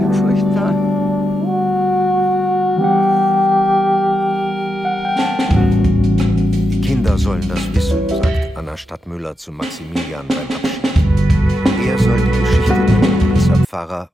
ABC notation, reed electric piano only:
X:1
M:4/4
L:1/16
Q:"Swing 16ths" 1/4=88
K:Glyd
V:1 name="Reed electric piano"
G z12 z3 | z12 f g a2 | z12 z B [Ec] [Ge]- | [Ge] z12 z3 |
z16 |]
V:2 name="Reed electric piano"
[D,G,A,B,F]16 | [E,G,B,Df]16 | [E,G,B,CF]16 | z16 |
z8 z2 [G,A,B,DF]2 z4 |]